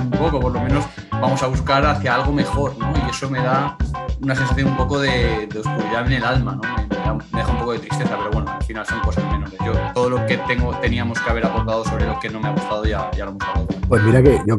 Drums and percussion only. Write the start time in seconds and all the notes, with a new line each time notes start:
0.00 closed hi-hat
0.13 snare, high conga
0.27 kick, closed hi-hat
0.41 kick, open hi-hat, high conga
0.55 closed hi-hat, high conga
0.69 kick, crash, muted conga
0.84 closed hi-hat
0.98 closed hi-hat, muted conga
1.13 closed hi-hat
1.27 snare, high conga
1.54 kick, closed hi-hat, muted conga, low conga
1.69 closed hi-hat
1.82 kick, closed hi-hat
1.97 closed hi-hat
2.11 closed hi-hat, muted conga
2.25 kick, snare, closed hi-hat
2.39 snare, high conga
2.53 kick, closed hi-hat
2.68 open hi-hat
2.82 closed hi-hat, high conga
2.96 kick, closed hi-hat, muted conga
3.11 closed hi-hat
3.25 closed hi-hat, muted conga
3.39 closed hi-hat
3.53 snare, high conga
3.68 closed hi-hat
3.80 kick, closed hi-hat, muted conga, low conga
3.95 closed hi-hat
4.08 kick, closed hi-hat
4.23 closed hi-hat
4.37 closed hi-hat, muted conga
4.51 kick, snare, closed hi-hat
4.65 snare, high conga
4.79 kick, closed hi-hat
4.94 open hi-hat
5.08 closed hi-hat, high conga
5.22 kick, closed hi-hat, muted conga
5.36 closed hi-hat
5.50 closed hi-hat, muted conga
5.65 closed hi-hat
5.79 snare, high conga
5.94 closed hi-hat
6.06 kick, closed hi-hat, muted conga, low conga
6.21 closed hi-hat
6.35 kick, closed hi-hat
6.49 closed hi-hat
6.63 closed hi-hat, muted conga
6.77 kick, snare, closed hi-hat
6.91 snare, high conga
7.05 kick
7.20 open hi-hat
7.34 closed hi-hat, high conga
7.47 kick, closed hi-hat, muted conga
7.62 closed hi-hat
7.76 closed hi-hat, muted conga
7.91 closed hi-hat
8.05 snare, high conga
8.20 closed hi-hat
8.32 kick, closed hi-hat, muted conga, low conga
8.47 closed hi-hat
8.61 kick, closed hi-hat
8.75 closed hi-hat
8.89 closed hi-hat, muted conga
9.03 kick, snare, closed hi-hat
9.17 snare, high conga
9.31 kick, closed hi-hat
9.46 open hi-hat
9.60 closed hi-hat, high conga
9.74 kick, closed hi-hat, muted conga
9.88 closed hi-hat
10.02 closed hi-hat, muted conga
10.17 closed hi-hat
10.31 snare, high conga
10.46 closed hi-hat
10.58 kick, closed hi-hat, muted conga, low conga
10.73 closed hi-hat
10.86 kick, closed hi-hat
11.14 closed hi-hat, muted conga
11.29 kick, snare, closed hi-hat
11.44 snare, high conga
11.57 kick, closed hi-hat
11.72 open hi-hat
11.86 closed hi-hat, high conga
12.00 kick, closed hi-hat, muted conga
12.14 closed hi-hat
12.29 closed hi-hat, muted conga
12.43 closed hi-hat
12.56 snare, high conga
12.71 closed hi-hat
12.84 kick, closed hi-hat, muted conga, low conga
12.99 closed hi-hat
13.13 kick, closed hi-hat
13.27 closed hi-hat
13.41 closed hi-hat, muted conga
13.55 kick, snare, closed hi-hat
13.70 snare, high conga
13.83 kick, closed hi-hat
13.98 open hi-hat
14.11 closed hi-hat, high conga
14.25 kick, closed hi-hat, muted conga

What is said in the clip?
un poco, por lo menos vamos a buscar hacia algo mejor, ¿no? Y eso me da una sensación un poco de, oscuridad en el alma, ¿no? Me, da me deja un poco de tristeza, pero bueno, al final son cosas menores. Yo, todo lo que tengo, teníamos que haber aportado sobre lo que no me ha gustado ya, ya lo hemos hablado. Pues mira que yo